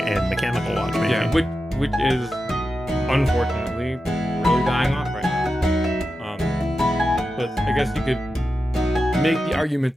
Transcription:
Already playing: E3 G#3 B3 E4
0.00 E5
0.15 B1 B2 E5
0.37 G#5
0.53 E3 G#3 B3 E4 F#5
0.76 E5
0.93 E3 G#3 B3 E4 C#5
1.32 E2
1.71 G#1 G#2
1.93 G#5
2.10 A1 A2 F#5
2.32 E5
2.49 B1 B2 D#5
2.87 C#2 F#3 B3 D#4 F#4
3.09 D#4 F#4
3.26 D#2 F#3 B3 D#4 F#4 F#5
3.49 E5
3.66 E2
4.05 G#1 E3 G#3 B3 E4
4.44 A1 E3 G#3 B3 E4 B5
4.66 G#5
4.83 B1 B2 F#5
5.05 F#5
5.22 C#2 F#3 B3 D#4 F#4 G#5
5.44 D#4 F#4 F#5
5.61 D#2 F#3 B3 D#4 F#4 F#5
5.84 E5
6.00 E2
6.39 C#2 E3 G#3 B3 E4
6.60 B3 E4
6.78 B1 E3 G#3 B3 E4 B5
7.00 G#5
7.18 A1 A2 F#5
7.40 F#5
7.57 G#1 G#2 G#5
7.79 F#5
7.96 A1 A2 E5
8.35 B1 B2
8.74 F#3 B3 D#4 F#4
8.95 D#4 F#4 G#5
9.13 F#3 B3 D#4 F#4 F#5
9.35 D#5
9.52 F#2 D#5

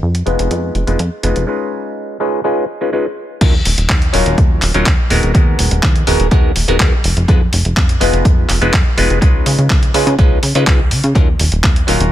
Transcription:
0.02 F2
0.15 closed hi-hat
0.26 F1 G#3 B3 D#4 F4 B4, closed hi-hat
0.39 F1, closed hi-hat
0.51 F2, closed hi-hat
0.75 F1, closed hi-hat
0.87 F1 G#3 B3 D#4 F4 B4, closed hi-hat
0.99 F2, closed hi-hat
1.23 F1 G#3 B3 D#4 F4 B4, closed hi-hat
1.36 F1, closed hi-hat
1.47 G#3 C#4 D#4 F4 B4
2.20 G#3 C#4 D#4 F4 B4
2.44 G#3 C#4 D#4 F4 B4
2.81 G#3 C#4 D#4 F4 B4
2.93 G#3 C#4 D#4 F4 B4
3.41 D#2 F#3 C#4 D#4 F4 A#4, kick, closed hi-hat, crash
3.65 D#1, open hi-hat
3.78 D#1, closed hi-hat
3.89 D#2, kick, clap
4.02 closed hi-hat
4.13 D#1 F#3 C#4 D#4 F4 A#4, open hi-hat
4.26 D#1, closed hi-hat
4.38 D#2, kick, closed hi-hat
4.62 D#1, clap, open hi-hat
4.74 D#1 F#3 C#4 D#4 F4 A#4, closed hi-hat
4.86 D#2, kick, clap, closed hi-hat
5.10 D#1 G#3 B3 D#4 F#4 A#4, open hi-hat
5.23 D#1, closed hi-hat
5.34 D#2 G#3 B3 D#4 F#4 A#4, kick, closed hi-hat
5.59 D#1, open hi-hat
5.71 D#1, closed hi-hat
5.83 D#2, kick, clap
5.96 closed hi-hat
6.07 D#1 G#3 B3 D#4 F#4 A#4, open hi-hat
6.20 D#1, closed hi-hat
6.31 D#2 G#3 B3 D#4 F#4 A#4, kick, closed hi-hat
6.56 D#1, open hi-hat
6.68 D#1 G#3 B3 D#4 F#4 A#4, closed hi-hat
6.80 D#2 G#3 B3 D#4 F#4 A#4, kick, clap, closed hi-hat
7.04 F1, open hi-hat
7.17 F1, closed hi-hat
7.28 F2 G#3 B3 D#4 F4 B4, kick, closed hi-hat
7.53 F1, open hi-hat
7.65 F1, closed hi-hat
7.77 F2, kick, clap
7.89 closed hi-hat
8.00 F1 G#3 B3 D#4 F4 B4, open hi-hat
8.13 F1, closed hi-hat
8.25 F2, kick, closed hi-hat
8.49 F1, clap, open hi-hat
8.61 F1 G#3 B3 D#4 F4 B4, closed hi-hat
8.73 F2, kick, clap, closed hi-hat
8.97 F1 G#3 B3 D#4 F4 B4, open hi-hat
9.10 F1, closed hi-hat
9.21 C#2 G#3 C#4 D#4 F4 B4, kick, closed hi-hat
9.46 C#3, open hi-hat
9.58 C#3, closed hi-hat
9.70 C#2, kick, clap
9.83 closed hi-hat
9.94 C#3 G#3 C#4 D#4 F4 B4, open hi-hat
10.07 C#3, closed hi-hat
10.18 C#2 G#3 C#4 D#4 F4 B4, kick, closed hi-hat
10.43 C#3, open hi-hat
10.55 C#3 G#3 C#4 D#4 F4 B4, closed hi-hat
10.67 C#2 G#3 C#4 D#4 B4, kick, clap, closed hi-hat
10.91 C#3, open hi-hat
11.04 C#3, closed hi-hat
11.15 D#2 F#3 C#4 D#4 F4 A#4, kick, closed hi-hat
11.39 D#1, open hi-hat
11.52 D#1, closed hi-hat
11.64 D#2, kick, clap
11.76 closed hi-hat
11.87 D#1 F#3 C#4 D#4 F4 A#4, open hi-hat
12.00 D#1, closed hi-hat

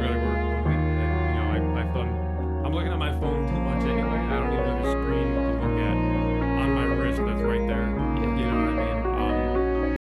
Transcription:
Already playing: D2 F#3 G#3 A#3 F4 G#4 A#4
0.02 A#4
0.23 G#3 G#5
0.45 G#5
0.65 D#2 D#4 F4 C#5
1.10 F#3 C#5
1.31 D#4
1.51 F3 D#4 A#4
1.75 C#5
1.95 F#3 D#4
2.17 C#5
2.38 C#4 F#4
2.60 D#4
2.81 F#3 C#5
3.02 C#5
3.22 A#1 C#3 G#3 A#3 F4 A#4 C#5
3.42 F5
3.51 F3
3.63 C#5
3.77 C#4
3.83 A#4
4.03 A#4 G#5
4.30 G#4
4.43 B3 A#4
4.59 C#5
4.64 C#5
4.83 C#4 G#4 C#5
5.03 A#4
5.11 A#4
5.23 F5
5.37 C#4
5.44 C#5
5.62 A#2 D#4 A#4
5.83 F5
5.89 F3
6.03 C#5
6.15 C#4
6.22 A#4
6.41 C#4 A#4 G#5
6.67 G#4
6.80 A#4
6.91 C#5
7.01 C#5
7.18 G#3 G#4 C#5
7.39 A#4
7.44 A#4
7.59 F5
7.71 C#4
7.78 C#5
7.96 A#1 C#3 F#3 A#3 D#4 C#5
8.20 A#4
8.26 A#3
8.40 F#4
8.52 D#4
8.59 D#4
8.78 C#5
9.05 F#4
9.17 B3 D#4
9.29 D#5
9.37 F#4
9.55 C#4 F#4
9.75 D#4
9.83 C#5

